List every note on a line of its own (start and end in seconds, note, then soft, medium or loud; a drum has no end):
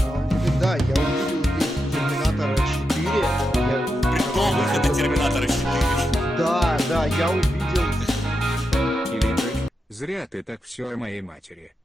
0.00 0.60 C4 medium
0.00 0.91 C4 medium
0.00 0.92 G#4 medium
0.00 0.60 A4 medium
0.00 0.92 A4 medium
0.00 0.60 D#5 medium
0.00 0.96 F#5 medium
0.15 0.29 F#1 medium
0.15 muted clean electric guitar stroke soft
0.30 0.45 G#1 medium
0.30 muted clean electric guitar stroke soft
0.30 high tom medium
0.30 muted conga soft
0.30 high conga medium
0.47 0.61 C2 medium
0.47 muted clean electric guitar stroke soft
0.47 mid tom medium
0.63 mid tom medium
0.63 muted conga soft
0.79 0.93 C2 medium
0.79 muted clean electric guitar stroke soft
0.79 floor tom medium
0.95 1.09 C#2 medium
0.95 2.54 C#4 medium
0.95 1.26 D#4 medium
0.95 2.54 F4 medium
0.95 1.26 F4 medium
0.95 2.54 A#4 medium
0.95 1.26 A#4 medium
0.95 2.55 D#5 medium
0.95 kick loud
0.95 crash medium
0.95 muted conga soft
1.28 muted clean electric guitar stroke soft
1.28 closed hi-hat medium
1.28 high conga medium
1.44 1.58 F2 medium
1.44 1.59 D#4 soft
1.44 1.59 F4 soft
1.44 1.58 A#4 medium
1.44 kick medium
1.44 closed hi-hat medium
1.60 muted clean electric guitar stroke soft
1.60 snare loud
1.60 closed hi-hat medium
1.76 1.90 C#2 medium
1.76 muted clean electric guitar stroke soft
1.76 closed hi-hat soft
1.76 high conga medium
1.92 2.20 C#3 medium
1.92 2.09 D#4 medium
1.92 2.09 F4 medium
1.92 2.08 A#4 medium
1.92 snare soft
1.92 closed hi-hat medium
1.92 muted conga soft
1.92 low conga medium
2.09 2.24 D#4 soft
2.09 2.24 F4 medium
2.09 2.23 A#4 medium
2.09 closed hi-hat medium
2.25 2.52 G#2 medium
2.25 muted clean electric guitar stroke soft
2.25 kick medium
2.25 closed hi-hat medium
2.25 low conga medium
2.41 2.56 D#4 soft
2.41 2.56 F4 medium
2.41 2.55 A#4 medium
2.57 2.89 C#2 medium
2.57 2.75 D#4 medium
2.57 2.73 F4 medium
2.57 2.72 A#4 medium
2.57 kick medium
2.57 closed hi-hat medium
2.57 muted conga soft
2.73 muted clean electric guitar stroke soft
2.73 closed hi-hat medium
2.89 3.17 D#2 medium
2.89 muted clean electric guitar stroke soft
2.89 snare loud
2.89 closed hi-hat medium
2.89 high conga medium
3.06 3.21 D#4 soft
3.06 3.20 F4 medium
3.06 3.20 A#4 medium
3.06 3.22 C#5 soft
3.06 3.21 A#5 medium
3.06 closed hi-hat soft
3.22 3.49 F#1 medium
3.22 3.40 D#4 medium
3.22 3.38 F4 medium
3.22 3.37 A#4 medium
3.22 3.38 C5 medium
3.22 3.38 G#5 medium
3.22 open hi-hat medium
3.22 muted conga soft
3.38 3.54 G#4 medium
3.38 3.69 F5 medium
3.38 muted clean electric guitar stroke soft
3.38 snare soft
3.38 closed hi-hat soft
3.53 3.68 G#1 medium
3.53 4.81 B3 medium
3.53 3.84 D#4 medium
3.53 4.81 F#4 medium
3.53 3.85 F#4 medium
3.53 4.82 G#4 medium
3.53 3.85 B4 medium
3.53 3.87 D#5 medium
3.53 kick loud
3.53 closed hi-hat medium
3.87 muted clean electric guitar stroke soft
3.87 closed hi-hat medium
3.87 muted conga soft
3.87 high conga medium
4.03 4.17 B1 medium
4.03 4.18 D#4 medium
4.03 4.18 F#4 medium
4.03 4.17 B4 medium
4.03 4.19 F5 soft
4.03 4.19 C#6 medium
4.03 kick medium
4.03 closed hi-hat medium
4.19 4.35 D#5 medium
4.19 4.35 B5 medium
4.19 muted clean electric guitar stroke soft
4.19 snare loud
4.19 closed hi-hat medium
4.35 4.49 G#1 medium
4.35 4.67 C#5 medium
4.35 4.66 A#5 medium
4.35 muted clean electric guitar stroke soft
4.35 closed hi-hat soft
4.35 high conga medium
4.51 4.79 G#2 medium
4.51 4.68 D#4 medium
4.51 4.67 F#4 medium
4.51 4.66 B4 medium
4.51 closed hi-hat medium
4.51 low conga medium
4.67 4.83 D#4 medium
4.67 4.82 F#4 medium
4.67 4.82 B4 medium
4.67 4.84 B4 soft
4.67 4.99 G#5 medium
4.67 closed hi-hat medium
4.83 5.11 C#2 loud
4.83 6.11 C#4 medium
4.83 6.11 F4 medium
4.83 5.48 B4 medium
4.83 5.48 D5 medium
4.83 muted clean electric guitar stroke soft
4.83 kick medium
4.83 closed hi-hat medium
4.83 low conga medium
5.00 5.15 D4 soft
5.00 5.15 F4 medium
5.00 5.14 B4 soft
5.16 5.44 G#1 medium
5.16 5.35 D4 medium
5.16 5.32 F4 medium
5.16 5.32 B4 medium
5.16 kick medium
5.16 closed hi-hat medium
5.16 muted conga soft
5.32 muted clean electric guitar stroke soft
5.32 closed hi-hat soft
5.48 5.76 B1 medium
5.48 5.65 G#4 soft
5.48 5.64 F5 medium
5.48 muted clean electric guitar stroke soft
5.48 snare loud
5.48 closed hi-hat medium
5.48 muted conga soft
5.48 high conga medium
5.65 5.80 D4 soft
5.65 5.80 F4 medium
5.65 5.79 B4 medium
5.65 5.96 B4 soft
5.65 5.96 G#5 medium
5.81 6.14 F1 loud
5.81 5.99 D4 medium
5.81 5.98 F4 medium
5.81 5.96 B4 medium
5.81 kick medium
5.81 open hi-hat medium
5.97 6.13 G#4 soft
5.97 6.28 F5 medium
5.97 muted clean electric guitar stroke soft
5.97 snare soft
5.97 closed hi-hat soft
6.12 6.27 F#1 medium
6.12 8.68 A#3 medium
6.12 6.44 D#4 medium
6.12 8.69 F#4 medium
6.12 8.69 G#4 medium
6.12 6.44 G#4 medium
6.12 6.44 A#4 medium
6.12 8.69 D#5 medium
6.12 kick loud
6.12 closed hi-hat medium
6.46 muted clean electric guitar stroke soft
6.46 closed hi-hat medium
6.46 muted conga soft
6.46 high conga medium
6.62 6.76 A#1 medium
6.62 6.77 D#4 soft
6.62 6.77 G#4 medium
6.62 6.76 A#4 medium
6.62 kick medium
6.62 closed hi-hat medium
6.79 muted clean electric guitar stroke soft
6.79 snare medium
6.79 closed hi-hat loud
6.95 7.08 F#1 loud
6.95 muted clean electric guitar stroke soft
6.95 closed hi-hat soft
6.95 high conga medium
7.11 7.38 F#2 loud
7.11 7.28 D#4 medium
7.11 7.27 G#4 medium
7.11 7.26 A#4 loud
7.11 snare soft
7.11 closed hi-hat medium
7.11 muted conga soft
7.11 low conga medium
7.27 7.42 D#4 medium
7.27 7.42 G#4 medium
7.27 7.41 A#4 medium
7.27 closed hi-hat medium
7.43 7.70 C#2 medium
7.43 muted clean electric guitar stroke soft
7.43 kick medium
7.43 closed hi-hat medium
7.43 low conga medium
7.60 7.75 D#4 soft
7.60 7.74 G#4 medium
7.60 7.74 A#4 medium
7.60 closed hi-hat soft
7.75 8.03 F#1 medium
7.75 7.94 D#4 medium
7.75 7.92 G#4 medium
7.75 7.91 A#4 medium
7.75 kick medium
7.75 closed hi-hat medium
7.75 muted conga soft
7.92 muted clean electric guitar stroke soft
7.92 closed hi-hat medium
8.08 8.40 G#1 medium
8.08 muted clean electric guitar stroke soft
8.08 snare loud
8.08 closed hi-hat medium
8.08 high conga medium
8.24 8.39 D#4 soft
8.24 8.39 G#4 medium
8.24 8.38 A#4 medium
8.40 8.68 A#1 medium
8.40 8.58 D#4 medium
8.40 8.56 G#4 medium
8.40 8.55 A#4 medium
8.40 open hi-hat medium
8.40 muted conga soft
8.57 muted clean electric guitar stroke soft
8.57 snare soft
8.57 closed hi-hat soft
8.72 8.87 C2 medium
8.72 9.68 C4 medium
8.72 9.02 C#4 medium
8.72 9.68 E4 medium
8.72 9.03 E4 medium
8.72 9.68 A#4 medium
8.72 9.03 A#4 medium
8.72 9.68 C#5 medium
8.72 kick loud
8.72 closed hi-hat medium
9.05 muted clean electric guitar stroke soft
9.05 closed hi-hat medium
9.05 muted conga soft
9.05 high conga medium
9.21 9.35 E2 medium
9.21 9.36 C#4 soft
9.21 9.36 E4 medium
9.21 9.35 A#4 medium
9.21 kick medium
9.21 closed hi-hat medium
9.37 muted clean electric guitar stroke soft
9.37 snare loud
9.37 closed hi-hat medium
9.54 9.67 C2 medium
9.54 muted clean electric guitar stroke medium
9.54 closed hi-hat soft
9.54 high conga medium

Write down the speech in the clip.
На самом деле, да, я увидел здесь Терминатора 4. Я, При, до выхода Терминатора 4. Да, да, я увидел... Килибрыч, зря ты так все о моей матери.